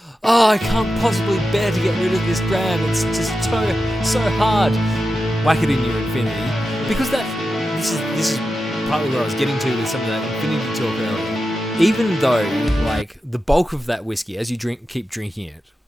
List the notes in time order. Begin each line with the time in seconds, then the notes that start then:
0.25 F#4 F#5
0.62 A1 A2 E3 A3 E4 E5
0.81 A1
1.00 A1 A2 E3 A3 E4 E5
1.18 A2 E3 A3
1.37 A1 A2 E3 A3 C#4
1.41 C#5
1.57 A1 B3 B4
1.75 A1 A2 E3 A3
1.95 A1 A2 E3 A3 C#4 C#5
2.13 A1 A2 E3 A3 E4 E5
2.34 A1
2.52 A1 A2 E3 A3 E4 E5
2.70 A1 A2 E3 A3
2.88 A1 A2 E3 A3
3.08 A1
3.26 A1 A2 E3 A3 F#4 F#5
3.45 E2 A2 E3 A3
3.64 A1 A2 E3 A3 E4 E5
3.82 A1
4.00 A1 A2 E3 A3 E4
4.06 E5
4.19 A2 E3 A3
4.39 A1 A2 E3 A3 A4
4.44 A5
4.58 A1
4.76 A1 A2 E3 A3
4.95 A1 A2 E3 A3
5.14 A1 A2 E3 A3
5.32 A1
5.52 A1 A2 E3 A3
5.70 A1 A2 E3 A3
5.89 A1 A2 E3 A3
6.08 A1
6.26 A1 A2 E3 A3 E4 E5
6.43 A1 A2 E3 C#4 C#5
6.47 A3
6.64 A2 E3 A3
6.83 A2 E3 A3
7.02 A2 E3 A3
7.16 A2 F#4 F#5
7.20 E3 A3
7.38 A2 E3 A3
7.54 E5
7.58 A2 E3 A3 E4
7.77 A2 E3 A3
7.92 D5
7.96 A2 E3 A3 D4
8.13 A2 E3 A3 C#4 C#5
8.32 C#4 C#5
8.36 A2 E3 A3
8.54 A2 E3 A3
8.72 A2 E3 A3
8.91 A2 E3 A3
9.11 A2 E3 A3
9.29 A2 E3 A3
9.46 A2 E3 A3 G#4 G#5
9.66 A2 E3 A3 F#4 F#5
9.85 A2 E3 A3 E4 E5
10.02 A2 E3 A3
10.23 A2 E3 A3 C#4 C#5
10.35 A4
10.39 A2 E3 A3 B3 B4
10.60 A2 E3 A3 C#4 C#5
10.80 A2 E3 A3
10.97 A2 E3 A3
11.16 A2 E3 A3 E4 E5
11.35 A2 E3 A3 A4 A5
11.55 A2 E3 A3
11.74 A2 E3 A3
11.93 A2 E3 A3
12.11 A2 E3 A3
12.30 A2 E3 A3 E4 E5
12.49 D3 A3 D4 D5
12.68 D2 D3 A3 D4, kick, open hi-hat
12.87 D2 D3 A3 D4, open hi-hat